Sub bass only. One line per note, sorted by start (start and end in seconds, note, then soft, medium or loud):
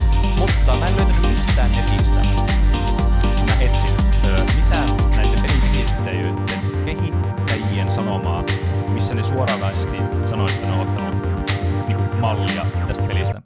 0.23 0.45 G1 loud
0.62 0.72 G1 medium
0.73 0.95 G1 loud
1.24 1.45 G1 medium
1.74 1.95 G1 loud
2.24 2.45 G1 loud
2.62 2.72 G1 medium
2.74 2.95 G1 loud
3.24 3.45 G1 medium
3.74 3.95 G1 loud
4.24 4.45 G1 loud
4.62 4.72 G1 medium
4.74 4.95 G1 loud
5.24 5.45 G1 medium
5.74 5.95 G1 medium